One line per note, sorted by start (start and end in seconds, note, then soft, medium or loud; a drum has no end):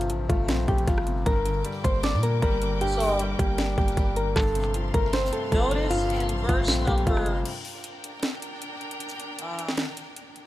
0.00 0.12 G1 loud
0.00 1.26 G2 loud
0.00 1.07 C3 medium
0.00 0.10 F3 medium
0.00 0.29 A3 medium
0.00 0.49 C4 loud
0.00 closed hi-hat medium
0.10 0.28 A1 loud
0.10 0.85 F3 medium
0.10 closed hi-hat medium
0.29 0.50 G1 loud
0.29 0.67 A3 medium
0.29 0.66 F4 medium
0.29 kick loud
0.29 closed hi-hat medium
0.48 0.67 A#1 loud
0.48 1.26 C4 medium
0.48 snare loud
0.48 closed hi-hat medium
0.68 0.87 A#1 loud
0.68 1.26 A3 medium
0.68 0.83 G4 medium
0.68 kick medium
0.68 closed hi-hat medium
0.78 closed hi-hat medium
0.87 1.25 G1 loud
0.87 1.26 F3 medium
0.87 1.24 F4 medium
0.87 kick loud
0.87 closed hi-hat medium
0.98 cross-stick loud
1.07 1.26 C3 medium
1.07 closed hi-hat medium
1.26 1.63 G1 loud
1.26 2.23 G2 medium
1.26 1.63 A#4 loud
1.26 4.33 A#4 medium
1.26 4.33 G5 medium
1.26 4.33 D6 medium
1.26 kick loud
1.26 closed hi-hat medium
1.45 2.42 D3 medium
1.45 closed hi-hat medium
1.65 2.41 G3 medium
1.65 closed hi-hat medium
1.84 2.15 G1 loud
1.84 2.22 A#3 medium
1.84 1.99 C5 medium
1.84 kick loud
1.84 closed hi-hat medium
2.03 3.00 D4 medium
2.03 2.19 D5 medium
2.03 snare loud
2.03 closed hi-hat medium
2.14 2.41 A#2 loud
2.23 3.20 A#3 medium
2.23 2.38 A#4 medium
2.23 closed hi-hat medium
2.42 3.35 G1 loud
2.42 3.19 G3 loud
2.42 2.79 A#4 medium
2.42 kick loud
2.42 closed hi-hat medium
2.61 2.98 D3 medium
2.61 closed hi-hat medium
2.81 3.78 G2 medium
2.81 3.18 G4 loud
2.81 closed hi-hat medium
3.00 3.97 D3 medium
3.00 open hi-hat medium
3.19 3.96 G3 loud
3.19 closed hi-hat medium
3.39 3.76 G1 loud
3.39 3.76 A#3 medium
3.39 3.75 G4 medium
3.39 kick loud
3.39 closed hi-hat medium
3.58 4.36 D4 loud
3.58 snare loud
3.58 closed hi-hat medium
3.78 3.96 G1 loud
3.78 4.36 A#3 medium
3.78 4.14 G4 medium
3.78 kick medium
3.78 closed hi-hat soft
3.88 closed hi-hat medium
3.97 4.34 G1 loud
3.97 4.36 G3 medium
3.97 kick loud
3.97 closed hi-hat medium
4.16 4.36 D3 medium
4.16 4.32 A#4 medium
4.16 closed hi-hat medium
4.36 4.92 G1 loud
4.36 5.33 G2 loud
4.36 7.42 A4 medium
4.36 4.72 A4 loud
4.36 7.42 F5 medium
4.36 7.42 C6 medium
4.36 kick loud
4.36 closed hi-hat medium
4.55 5.52 C3 medium
4.55 closed hi-hat medium
4.74 5.50 F3 medium
4.74 closed hi-hat medium
4.94 5.31 G1 loud
4.94 5.31 A3 medium
4.94 5.09 A#4 medium
4.94 kick loud
4.94 closed hi-hat medium
5.13 6.10 C4 loud
5.13 5.28 C5 medium
5.13 snare loud
5.13 closed hi-hat medium
5.33 6.29 A3 medium
5.33 5.48 A4 medium
5.33 closed hi-hat medium
5.52 6.31 G1 loud
5.52 6.28 F3 medium
5.52 5.88 A4 medium
5.52 kick loud
5.52 closed hi-hat medium
5.71 6.09 C3 medium
5.71 closed hi-hat medium
5.90 6.87 G2 loud
5.90 6.27 F4 loud
5.90 closed hi-hat medium
6.10 7.07 C3 medium
6.10 closed hi-hat medium
6.10 open hi-hat medium
6.20 closed hi-hat medium
6.29 6.48 A1 loud
6.29 7.05 F3 medium
6.29 closed hi-hat medium
6.48 6.70 G1 loud
6.48 6.86 A3 medium
6.48 6.85 F4 medium
6.48 kick loud
6.48 closed hi-hat medium
6.68 6.87 A#1 loud
6.68 7.46 C4 medium
6.68 snare loud
6.68 closed hi-hat medium
6.87 7.06 A#1 loud
6.87 7.46 A3 medium
6.87 7.03 G4 medium
6.87 kick medium
6.87 closed hi-hat medium
6.98 closed hi-hat medium
7.06 7.44 G1 loud
7.06 7.45 F3 medium
7.06 7.43 F4 medium
7.06 kick loud
7.06 closed hi-hat medium
7.17 cross-stick loud
7.26 7.45 C3 medium
7.26 closed hi-hat medium
7.45 10.46 D4 medium
7.45 10.46 A#4 medium
7.45 10.46 G5 medium
7.45 closed hi-hat medium
7.45 crash loud
7.65 open hi-hat medium
7.84 closed hi-hat medium
8.04 closed hi-hat medium
8.23 snare loud
8.23 closed hi-hat medium
8.42 closed hi-hat medium
8.62 closed hi-hat medium
8.81 closed hi-hat soft
8.91 closed hi-hat medium
9.00 closed hi-hat medium
9.20 closed hi-hat medium
9.39 closed hi-hat medium
9.59 closed hi-hat medium
9.69 snare medium
9.77 snare loud
9.77 closed hi-hat medium
9.97 closed hi-hat medium
10.16 closed hi-hat medium
10.36 closed hi-hat soft